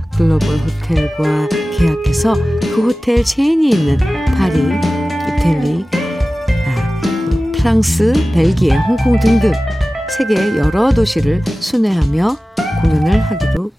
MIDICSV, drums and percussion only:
0, 0, Header, 1, 2, 480
1, 0, Start_track
1, 0, Tempo, 552995
1, 1789, Time_signature, 4, 2, 24, 8
1, 11775, End_track
2, 0, Start_track
2, 0, Title_t, "Drums"
2, 110, Note_on_c, 9, 42, 59
2, 197, Note_off_c, 9, 42, 0
2, 354, Note_on_c, 9, 42, 78
2, 354, Note_on_c, 9, 54, 104
2, 363, Note_on_c, 9, 38, 99
2, 441, Note_off_c, 9, 42, 0
2, 441, Note_off_c, 9, 54, 0
2, 450, Note_off_c, 9, 38, 0
2, 592, Note_on_c, 9, 42, 59
2, 679, Note_off_c, 9, 42, 0
2, 831, Note_on_c, 9, 36, 82
2, 833, Note_on_c, 9, 42, 74
2, 918, Note_off_c, 9, 36, 0
2, 920, Note_off_c, 9, 42, 0
2, 1071, Note_on_c, 9, 42, 61
2, 1157, Note_off_c, 9, 42, 0
2, 1307, Note_on_c, 9, 42, 82
2, 1307, Note_on_c, 9, 54, 112
2, 1316, Note_on_c, 9, 38, 110
2, 1394, Note_off_c, 9, 42, 0
2, 1394, Note_off_c, 9, 54, 0
2, 1403, Note_off_c, 9, 38, 0
2, 1547, Note_on_c, 9, 42, 56
2, 1548, Note_on_c, 9, 36, 80
2, 1634, Note_off_c, 9, 42, 0
2, 1635, Note_off_c, 9, 36, 0
2, 1790, Note_on_c, 9, 36, 102
2, 1790, Note_on_c, 9, 42, 81
2, 1876, Note_off_c, 9, 42, 0
2, 1877, Note_off_c, 9, 36, 0
2, 2035, Note_on_c, 9, 42, 62
2, 2122, Note_off_c, 9, 42, 0
2, 2271, Note_on_c, 9, 42, 82
2, 2271, Note_on_c, 9, 54, 102
2, 2279, Note_on_c, 9, 38, 111
2, 2358, Note_off_c, 9, 42, 0
2, 2358, Note_off_c, 9, 54, 0
2, 2366, Note_off_c, 9, 38, 0
2, 2513, Note_on_c, 9, 42, 65
2, 2600, Note_off_c, 9, 42, 0
2, 2748, Note_on_c, 9, 36, 79
2, 2749, Note_on_c, 9, 42, 87
2, 2835, Note_off_c, 9, 36, 0
2, 2835, Note_off_c, 9, 42, 0
2, 2986, Note_on_c, 9, 42, 60
2, 3073, Note_off_c, 9, 42, 0
2, 3223, Note_on_c, 9, 42, 85
2, 3223, Note_on_c, 9, 54, 116
2, 3232, Note_on_c, 9, 38, 112
2, 3310, Note_off_c, 9, 42, 0
2, 3310, Note_off_c, 9, 54, 0
2, 3319, Note_off_c, 9, 38, 0
2, 3466, Note_on_c, 9, 36, 78
2, 3466, Note_on_c, 9, 42, 61
2, 3552, Note_off_c, 9, 42, 0
2, 3553, Note_off_c, 9, 36, 0
2, 3703, Note_on_c, 9, 42, 84
2, 3707, Note_on_c, 9, 36, 109
2, 3790, Note_off_c, 9, 42, 0
2, 3794, Note_off_c, 9, 36, 0
2, 3943, Note_on_c, 9, 42, 62
2, 4030, Note_off_c, 9, 42, 0
2, 4188, Note_on_c, 9, 42, 79
2, 4188, Note_on_c, 9, 54, 110
2, 4197, Note_on_c, 9, 38, 110
2, 4275, Note_off_c, 9, 42, 0
2, 4275, Note_off_c, 9, 54, 0
2, 4283, Note_off_c, 9, 38, 0
2, 4423, Note_on_c, 9, 42, 65
2, 4510, Note_off_c, 9, 42, 0
2, 4563, Note_on_c, 9, 38, 32
2, 4650, Note_off_c, 9, 38, 0
2, 4667, Note_on_c, 9, 36, 84
2, 4668, Note_on_c, 9, 42, 86
2, 4753, Note_off_c, 9, 36, 0
2, 4755, Note_off_c, 9, 42, 0
2, 4906, Note_on_c, 9, 42, 60
2, 4993, Note_off_c, 9, 42, 0
2, 5144, Note_on_c, 9, 42, 80
2, 5144, Note_on_c, 9, 54, 107
2, 5152, Note_on_c, 9, 38, 114
2, 5230, Note_off_c, 9, 42, 0
2, 5230, Note_off_c, 9, 54, 0
2, 5239, Note_off_c, 9, 38, 0
2, 5384, Note_on_c, 9, 42, 55
2, 5386, Note_on_c, 9, 36, 82
2, 5471, Note_off_c, 9, 42, 0
2, 5473, Note_off_c, 9, 36, 0
2, 5626, Note_on_c, 9, 36, 106
2, 5626, Note_on_c, 9, 42, 79
2, 5713, Note_off_c, 9, 36, 0
2, 5713, Note_off_c, 9, 42, 0
2, 5871, Note_on_c, 9, 42, 61
2, 5958, Note_off_c, 9, 42, 0
2, 6108, Note_on_c, 9, 42, 84
2, 6108, Note_on_c, 9, 54, 101
2, 6117, Note_on_c, 9, 38, 107
2, 6195, Note_off_c, 9, 42, 0
2, 6195, Note_off_c, 9, 54, 0
2, 6203, Note_off_c, 9, 38, 0
2, 6349, Note_on_c, 9, 36, 85
2, 6349, Note_on_c, 9, 42, 68
2, 6435, Note_off_c, 9, 36, 0
2, 6436, Note_off_c, 9, 42, 0
2, 6587, Note_on_c, 9, 42, 85
2, 6588, Note_on_c, 9, 36, 88
2, 6674, Note_off_c, 9, 42, 0
2, 6675, Note_off_c, 9, 36, 0
2, 6830, Note_on_c, 9, 42, 64
2, 6917, Note_off_c, 9, 42, 0
2, 7070, Note_on_c, 9, 42, 87
2, 7070, Note_on_c, 9, 54, 110
2, 7079, Note_on_c, 9, 38, 106
2, 7157, Note_off_c, 9, 42, 0
2, 7157, Note_off_c, 9, 54, 0
2, 7166, Note_off_c, 9, 38, 0
2, 7320, Note_on_c, 9, 38, 59
2, 7406, Note_off_c, 9, 38, 0
2, 7441, Note_on_c, 9, 43, 95
2, 7528, Note_off_c, 9, 43, 0
2, 7552, Note_on_c, 9, 36, 106
2, 7553, Note_on_c, 9, 42, 79
2, 7639, Note_off_c, 9, 36, 0
2, 7639, Note_off_c, 9, 42, 0
2, 7795, Note_on_c, 9, 42, 64
2, 7882, Note_off_c, 9, 42, 0
2, 8034, Note_on_c, 9, 42, 80
2, 8034, Note_on_c, 9, 54, 109
2, 8043, Note_on_c, 9, 38, 97
2, 8121, Note_off_c, 9, 42, 0
2, 8121, Note_off_c, 9, 54, 0
2, 8130, Note_off_c, 9, 38, 0
2, 8278, Note_on_c, 9, 42, 62
2, 8365, Note_off_c, 9, 42, 0
2, 8415, Note_on_c, 9, 38, 33
2, 8502, Note_off_c, 9, 38, 0
2, 8512, Note_on_c, 9, 36, 82
2, 8517, Note_on_c, 9, 42, 83
2, 8599, Note_off_c, 9, 36, 0
2, 8604, Note_off_c, 9, 42, 0
2, 8755, Note_on_c, 9, 42, 59
2, 8842, Note_off_c, 9, 42, 0
2, 8994, Note_on_c, 9, 42, 79
2, 8994, Note_on_c, 9, 54, 102
2, 9003, Note_on_c, 9, 38, 105
2, 9081, Note_off_c, 9, 42, 0
2, 9081, Note_off_c, 9, 54, 0
2, 9090, Note_off_c, 9, 38, 0
2, 9230, Note_on_c, 9, 36, 79
2, 9232, Note_on_c, 9, 42, 52
2, 9317, Note_off_c, 9, 36, 0
2, 9318, Note_off_c, 9, 42, 0
2, 9470, Note_on_c, 9, 36, 111
2, 9470, Note_on_c, 9, 42, 77
2, 9557, Note_off_c, 9, 36, 0
2, 9557, Note_off_c, 9, 42, 0
2, 9708, Note_on_c, 9, 42, 60
2, 9795, Note_off_c, 9, 42, 0
2, 9947, Note_on_c, 9, 42, 76
2, 9947, Note_on_c, 9, 54, 110
2, 9956, Note_on_c, 9, 38, 105
2, 10034, Note_off_c, 9, 42, 0
2, 10034, Note_off_c, 9, 54, 0
2, 10043, Note_off_c, 9, 38, 0
2, 10187, Note_on_c, 9, 42, 64
2, 10274, Note_off_c, 9, 42, 0
2, 10325, Note_on_c, 9, 38, 31
2, 10412, Note_off_c, 9, 38, 0
2, 10429, Note_on_c, 9, 36, 88
2, 10431, Note_on_c, 9, 42, 80
2, 10516, Note_off_c, 9, 36, 0
2, 10518, Note_off_c, 9, 42, 0
2, 10667, Note_on_c, 9, 42, 63
2, 10754, Note_off_c, 9, 42, 0
2, 10911, Note_on_c, 9, 42, 82
2, 10911, Note_on_c, 9, 54, 108
2, 10919, Note_on_c, 9, 38, 107
2, 10998, Note_off_c, 9, 42, 0
2, 10998, Note_off_c, 9, 54, 0
2, 11006, Note_off_c, 9, 38, 0
2, 11152, Note_on_c, 9, 36, 81
2, 11152, Note_on_c, 9, 42, 62
2, 11238, Note_off_c, 9, 36, 0
2, 11238, Note_off_c, 9, 42, 0
2, 11391, Note_on_c, 9, 42, 85
2, 11392, Note_on_c, 9, 36, 106
2, 11478, Note_off_c, 9, 42, 0
2, 11479, Note_off_c, 9, 36, 0
2, 11632, Note_on_c, 9, 42, 65
2, 11719, Note_off_c, 9, 42, 0
2, 11775, End_track
0, 0, End_of_file